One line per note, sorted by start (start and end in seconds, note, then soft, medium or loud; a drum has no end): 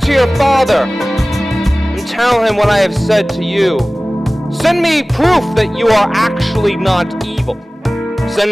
0.01 0.32 E2 loud
0.01 0.62 G3 loud
0.01 0.63 A#3 medium
0.01 0.63 D4 medium
0.01 0.63 E4 loud
0.01 0.50 A#4 loud
0.01 cajon bass loud
0.01 shaker medium
0.35 cajon bass medium
0.35 shaker medium
0.54 0.98 C5 medium
0.54 cajon slap soft
0.67 2.49 G3 loud
0.67 2.49 A#3 medium
0.67 2.50 D4 loud
0.67 2.50 E4 loud
0.67 cajon slap loud
0.67 shaker medium
1.00 1.22 E3 loud
1.00 1.22 D4 medium
1.00 1.22 G4 loud
1.00 1.48 C5 medium
1.00 cajon slap soft
1.00 shaker medium
1.18 1.31 E2 medium
1.18 cajon bass medium
1.18 shaker medium
1.33 cajon bass medium
1.33 cajon slap soft
1.33 shaker medium
1.51 cajon bass medium
1.65 1.95 D2 medium
1.65 cajon bass medium
1.65 shaker soft
1.85 cajon slap soft
1.98 cajon slap soft
1.98 shaker medium
2.31 cajon slap loud
2.31 shaker medium
2.49 cajon slap medium
2.62 2.93 D2 loud
2.62 2.93 F3 medium
2.62 2.93 A3 medium
2.62 2.94 C4 medium
2.62 2.94 E4 loud
2.62 3.11 A4 medium
2.62 cajon bass loud
2.95 3.26 D2 medium
2.95 3.26 F3 medium
2.95 3.26 A3 medium
2.95 3.26 C4 medium
2.95 3.26 E4 loud
2.95 cajon bass medium
3.15 3.59 C5 medium
3.15 cajon slap soft
3.29 3.89 D2 medium
3.29 3.89 F3 medium
3.29 3.90 A3 medium
3.29 3.90 C4 medium
3.29 3.90 E4 loud
3.29 cajon slap loud
3.61 4.09 C5 medium
3.61 cajon slap soft
3.79 cajon bass medium
3.94 5.00 D2 loud
3.94 5.00 F3 medium
3.94 5.00 A3 medium
3.94 5.00 C4 medium
3.94 5.01 E4 loud
3.94 cajon slap soft
4.26 cajon bass medium
4.45 cajon slap soft
4.60 cajon slap loud
4.93 cajon slap soft
5.10 cajon bass loud
5.23 5.85 D2 loud
5.23 5.85 F3 medium
5.23 5.85 A3 medium
5.23 5.86 C4 medium
5.23 5.86 E4 loud
5.23 5.71 A4 medium
5.23 cajon bass loud
5.57 cajon bass medium
5.74 6.19 C5 medium
5.74 cajon slap soft
5.90 7.71 D2 loud
5.90 7.71 F3 medium
5.90 7.72 A3 medium
5.90 7.72 C4 medium
5.90 7.72 E4 loud
5.90 cajon slap loud
6.22 6.70 C5 medium
6.22 cajon slap soft
6.40 cajon bass medium
6.55 cajon bass medium
6.87 cajon bass medium
7.21 cajon slap loud
7.38 cajon bass loud
7.54 cajon slap soft
7.84 8.15 G3 medium
7.84 8.15 A#3 medium
7.84 8.15 D4 medium
7.84 8.16 E4 loud
7.84 8.33 A#4 medium
7.84 cajon bass loud
8.17 8.38 G3 loud
8.17 8.38 A#3 medium
8.17 8.38 D4 medium
8.17 8.38 E4 loud
8.17 cajon bass medium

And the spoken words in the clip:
to your father and tell him what I have said to you. Send me proof that you are actually not evil. Send